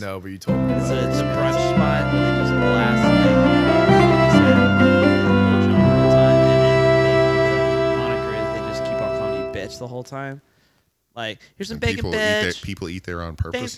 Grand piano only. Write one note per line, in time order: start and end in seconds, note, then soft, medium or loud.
0.48 1.73 C2 soft
0.70 1.04 E4 soft
0.91 1.25 G4 soft
1.12 1.47 C5 soft
1.35 1.69 E5 soft
1.56 1.77 C5 soft
1.76 2.99 C2 soft
1.98 2.32 D4 soft
2.18 2.52 F4 soft
2.40 2.74 A4 soft
2.62 2.95 D5 soft
2.81 3.03 A4 medium
3.03 3.86 B1 medium
3.25 3.59 D4 soft
3.46 3.80 F4 medium
3.67 3.89 G4 soft
3.88 4.31 C2 medium
4.10 4.30 E4 soft
4.10 4.30 G4 medium
4.33 5.24 G2 medium
4.55 4.92 D4 medium
4.77 5.16 F4 medium
5.02 5.26 G4 medium
5.27 5.75 G2 medium
5.52 5.74 F4 soft
5.52 5.75 G4 soft
5.77 9.33 C2 medium
5.84 9.41 C3 medium
5.91 9.48 C4 medium
5.98 9.55 E4 medium
6.04 9.61 G4 medium
6.12 9.69 E5 medium